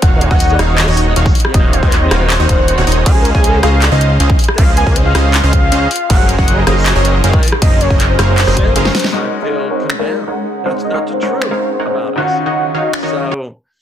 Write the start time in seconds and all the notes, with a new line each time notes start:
0.02 D#1 D#3 D#4 F#4 C#5 F5 F#5, kick, closed hi-hat
0.21 closed hi-hat
0.31 D#1 D#3 D#4 F#4 C#5 D#5 F#5, kick
0.40 closed hi-hat
0.59 D#1 D#3 D#4 F#4 C#5 D#5 F5, cross-stick, closed hi-hat
0.78 clap, closed hi-hat
0.88 D#1 D#3 D#4 F#4 C#5 D#5
0.97 closed hi-hat
1.16 D#1 D#3 D#4 F#4 C#5 F5, closed hi-hat
1.26 kick
1.35 open hi-hat
1.40 closed hi-hat
1.45 cross-stick
1.54 D#1 D#3 D#4 F#4 C#5 D#5 F5, kick, closed hi-hat
1.73 C5, closed hi-hat
1.83 D#1 D#3 D#4 F#4 C#5 D#5, kick
1.92 clap, closed hi-hat
2.02 C5
2.11 D#1 D#3 D#4 F#4 C#5 F5, cross-stick, closed hi-hat
2.30 clap, closed hi-hat
2.40 D#1 D#3 D#4 F#4 C#5 D#5
2.49 D#1 D#3 D#4 F#4 C#5 F#5, kick, closed hi-hat
2.68 closed hi-hat
2.78 D#1 D#3 D#4 F#4 C#5 F#5
2.87 D#1 D#3 D#4 F#4 C#5 D#5, open hi-hat
2.92 closed hi-hat
3.06 C#2 C#4 G#4 C5 D#5 F5 G#5, kick, closed hi-hat, crash
3.25 closed hi-hat
3.35 C#2 C#4 G#4 C5 D#5 F5 G#5, kick
3.44 closed hi-hat
3.63 C#2 C#4 G#4 C5 D#5 F5, cross-stick, closed hi-hat
3.82 clap, closed hi-hat
3.92 C#2 C#4 G#4 C5 D#5 F5
4.01 closed hi-hat
4.20 C#2 C#4 G#4 C5 D#5 F5, closed hi-hat
4.30 kick
4.39 open hi-hat
4.44 closed hi-hat
4.49 cross-stick
4.58 C#2 C#4 G#4 C5 D#5 F5, kick, closed hi-hat, crash
4.77 G#5, closed hi-hat
4.87 C#2 C#4 G#4 C5 D#5 F5, kick
4.96 closed hi-hat
5.06 F5
5.15 C#2 C#4 G#4 C5 D#5 F5, cross-stick, closed hi-hat
5.34 clap, closed hi-hat
5.44 C#2 C#4 G#4 C5 D#5 F5
5.53 kick, closed hi-hat
5.72 C#2 C#4 G#4 C5 D#5 F5, closed hi-hat
5.91 open hi-hat
5.96 closed hi-hat
6.10 F#1 F#3 C#4 G#4 A#4 C5 F5 F#5, kick, closed hi-hat, crash
6.29 closed hi-hat
6.39 F#1 F#3 C#4 A#4 C5 D#5 F#5, kick
6.48 closed hi-hat
6.67 F#1 F#3 C#4 G#4 A#4 C5 D#5 F5, cross-stick, closed hi-hat
6.86 clap, closed hi-hat
6.96 F#1 F#3 C#4 G#4 A#4 C5 C#5 D#5
7.05 closed hi-hat
7.24 F#1 F#3 C#4 G#4 A#4 C5 F5, closed hi-hat
7.33 kick
7.43 open hi-hat
7.48 closed hi-hat
7.52 cross-stick
7.62 F#1 F#3 C#4 G#4 A#4 C5 D#5 F5, kick, closed hi-hat, crash
7.81 C#5, closed hi-hat
7.90 F#1 F#3 C#4 G#4 A#4 C5 D#5, kick
8.00 clap, closed hi-hat
8.09 C5
8.19 F#1 F#3 C#4 G#4 A#4 C5 F5, cross-stick, closed hi-hat
8.38 clap, closed hi-hat
8.47 F#1 F#3 C#4 G#4 A#4 C5 D#5, cross-stick
8.57 kick, closed hi-hat
8.76 F#1 F#3 C#4 G#4 A#4 C5 F5, closed hi-hat
8.85 snare
8.95 snare, open hi-hat
8.99 closed hi-hat
9.04 snare
9.12 G#3 C#4 D#4 F#4 G#4 A#4 C#5 D#5 F#5
9.42 G#3 D#4 A#4 C#5 D#5 F5
9.71 G#3 D#4 A#4 C5 C#5 F#5
9.90 finger snap
9.99 G#3 D#4 A#4 C#5 F5
10.28 G#3 D#4 A#4 C#5 F#5
10.66 G#3 D#4 A#4 C5 C#5 F#5
10.85 D#5
10.94 G#3 D#4 A#4 C#5 F5
11.13 C5
11.23 G#3 D#4 A#4 C#5 F#5
11.42 finger snap
11.51 G#3 D#4 A#4 C#5 F5
11.80 G#3 D#4 A#4 C#5 F#5
12.16 D#3 F#3 D#4 F4 F#4 C#5 D#5 F5 F#5
12.20 C#4
12.46 D#3 D#4 F#4 C#5 D#5 F#5
12.75 D#3 D#4 F#4 C#5 D#5 F5
12.93 finger snap
13.03 D#3 D#4 F#4 C#5 D#5